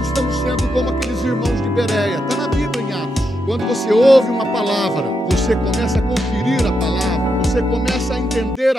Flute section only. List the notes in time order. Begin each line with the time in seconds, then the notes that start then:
Already playing: E4 D5 B5 C6
1.45 E4 C#5 B5
3.59 E5 F#5 A#5
5.31 B4 F#5 A5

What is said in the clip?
estamos sendo como aqueles irmãos de Bereia. Está na Bíblia em Atos. Quando você ouve uma palavra, você começa a conferir a palavra, você começa a entender